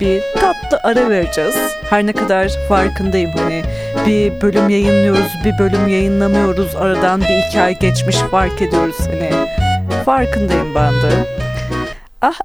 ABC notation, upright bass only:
X:1
M:2/4
L:1/8
Q:"Swing" 1/4=100
K:C#m
V:1 name="Upright bass" clef=bass
z4 | z4 | C,,2 E,,2 | A,,,2 E,,2 |
G,,,2 G,,,2 | C,,2 D,,2 | [K:E] E,,2 B,,,2 | C,,2 E,,2 |
F,,2 C,,2 | B,,,2 B,,,2 |]